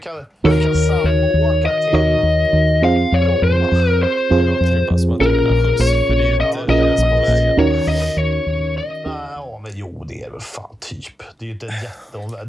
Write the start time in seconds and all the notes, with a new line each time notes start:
0.44 D#2 D#3 D#4 F#4 A#4 C#5
0.74 D#2
1.04 D#2 C#5
1.34 D#2
1.66 D#5
1.93 D#2 D#4 F#4 A#4 C#5 D#5
2.23 D#2
2.53 D#2
2.82 F2 C4 F4 G#4 C5 F5
3.12 F2 C#5
3.42 F2 C5
3.72 F2
3.90 A#4
4.03 C5
4.30 F2 C4 F4 G#4 C5
4.61 F2
4.90 F2
5.19 A#1 A#2 C#4 F4 G#4 A#4
5.50 A#1
5.79 A#1 C#5
6.09 A#1
6.40 D#5
6.68 A#1 C#4 F4 G#4 A#4 D#5
6.98 A#1
7.28 A#1
7.57 D#2 D#3 C#4 D#4 F#4 A#4 C#5
7.87 D#2 D#5
8.17 D#2 C#5
8.47 D#2
8.78 D#5
9.06 D#2 C#4 D#4 F#4 G#4
9.36 D#2 C#5
9.65 D#2